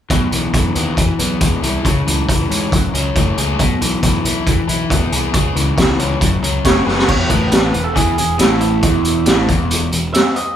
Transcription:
0.10 B1 B2, kick, closed hi-hat
0.32 B1 E3, closed hi-hat
0.53 B1 E3, kick, closed hi-hat
0.75 D#2 B3, closed hi-hat
0.96 E1 E3, kick, closed hi-hat
1.19 B1 B3, closed hi-hat
1.40 E1 G#3, kick, closed hi-hat
1.62 C2 E4, closed hi-hat
1.85 C#2 C#3, kick, closed hi-hat
2.07 C#2 E3, closed hi-hat
2.29 C#2 E3, kick, closed hi-hat
2.50 G#2 C#4, closed hi-hat
2.72 F#1 F#2, kick, closed hi-hat
2.94 C#2 C#4, closed hi-hat
3.15 F#1 A3, kick, closed hi-hat
3.38 C#2 G#4, closed hi-hat
3.59 B1 B2, kick, closed hi-hat
3.81 B1 E3, closed hi-hat
4.03 B1 E3, kick, closed hi-hat
4.25 B1 E4, closed hi-hat
4.46 E1 E3, kick, closed hi-hat
4.68 B1 E4, closed hi-hat
4.90 E1 B3, kick, closed hi-hat
5.12 C2 G#4, closed hi-hat
5.34 C#2 C#3, kick, closed hi-hat
5.55 C#2 E3, closed hi-hat
5.77 C#2 E3, kick, snare, closed hi-hat
5.99 C#2 C#4, closed hi-hat
6.21 F#1 F#2, kick, closed hi-hat
6.42 C#2 C#4, closed hi-hat
6.65 F#1 A3 C#5, kick, snare, closed hi-hat
6.86 F#1 G#4 B4, snare
6.99 snare
7.08 E1 E2 C#5, kick, crash
7.29 A1 A2 B4, kick, closed hi-hat
7.52 B4, snare, closed hi-hat
7.74 E1 E2, closed hi-hat
7.84 A4
7.95 E2 E3 G#4, kick, closed hi-hat
8.17 E1 E2 G#4, closed hi-hat
8.39 A1 A2 E4, snare, closed hi-hat
8.61 E4, closed hi-hat
8.83 E1 E2, kick, closed hi-hat
9.05 closed hi-hat
9.26 A1 A2, snare, closed hi-hat
9.48 E1 E2, kick, closed hi-hat
9.71 closed hi-hat
9.92 E1 E2, closed hi-hat
10.14 E5, snare, closed hi-hat
10.36 D#5, closed hi-hat

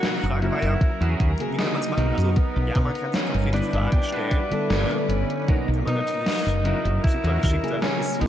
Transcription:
Already playing: B3 D#4 F#4 A#4
0.03 snare, closed hi-hat
0.23 F#1, closed hi-hat
0.41 C#3 E3 F#3 A#3 C#4 E4 F#4 A#4, closed hi-hat
0.62 F#1, closed hi-hat
0.81 muted fretless electric bass stroke, kick, closed hi-hat
1.00 E2 C#4 E4 F#4 G#4, closed hi-hat
1.20 D#2, kick, closed hi-hat
1.39 C#3 F#3 A#3 G#4, closed hi-hat
1.59 D#4, muted clean electric guitar stroke, snare, closed hi-hat
1.78 muted clean electric guitar stroke
1.97 B1 B2 F#3 A#3 B3 D#4 F#4 A#4, closed hi-hat
2.17 F#2, closed hi-hat
2.36 B3, muted fretless electric bass stroke, kick, closed hi-hat
2.56 B1
2.75 B2, muted clean electric guitar stroke, kick, closed hi-hat
2.95 closed hi-hat
3.14 C#4, muted clean electric guitar stroke, snare, closed hi-hat
3.34 G1, closed hi-hat
3.52 D3 G3 B3 D4 E4 G4 B4 B5, closed hi-hat
3.73 G1 A5, closed hi-hat
3.92 G5, kick, closed hi-hat
4.12 D4 E4 G4 B4 F#5, closed hi-hat
4.31 kick, closed hi-hat
4.50 D3 G3 B3 A4 E5, muted fretless electric bass stroke, closed hi-hat
4.70 G1 C#5, muted clean electric guitar stroke, snare, closed hi-hat
4.90 muted clean electric guitar stroke, closed hi-hat
5.08 G1 C#4 D5, muted clean electric guitar stroke, closed hi-hat
5.30 closed hi-hat
5.48 B2 F#3 A#3 B3 D#4 F#4 A#4, muted fretless electric bass stroke, kick, closed hi-hat
5.68 B1
5.86 B2 D#4, muted clean electric guitar stroke, closed hi-hat
6.08 closed hi-hat
6.26 snare, closed hi-hat
6.46 F#1, closed hi-hat
6.64 C#3 E3 F#3 A#3 C#4 E4 F#4 A#4, closed hi-hat
6.85 F#1, closed hi-hat
7.04 E4, kick, closed hi-hat
7.23 E2 C#4 E4 F#4 A#4, closed hi-hat
7.43 D#2, kick, closed hi-hat
7.62 C#3 F#3 A#3 G#4, closed hi-hat
7.81 C#4, muted clean electric guitar stroke, snare, closed hi-hat
8.02 muted clean electric guitar stroke
8.20 B1 B2 F#3 A#3 B3 D#4 F#4 A#4, closed hi-hat

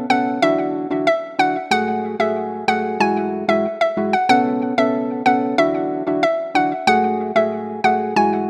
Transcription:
0.10 B3 C#4 A4 F#5
0.42 D4 E4 F#4 E5
0.90 D4 E4 F#4
1.07 E5
1.39 D4 E4 F#4 F#5
1.71 A3 F#4 G#4 F#5
2.19 A3 F#4 G#4 E5
2.68 A3 F#4 G#4 F#5
3.00 G#3 E4 F#4 G#5
3.48 G#3 E4 F#4 E5
3.81 E5
3.97 G#3 E4 F#4
4.13 F#5
4.29 B3 C#4 A4 F#5
4.78 B3 C#4 A4 E5
5.26 B3 C#4 A4 F#5
5.58 D4 E4 F#4 E5
6.07 D4 E4 F#4
6.23 E5
6.55 D4 E4 F#4 F#5
6.87 A3 F#4 G#4 F#5
7.35 A3 F#4 G#4 E5
7.84 A3 F#4 G#4 F#5
8.16 G#3 E4 F#4 G#5

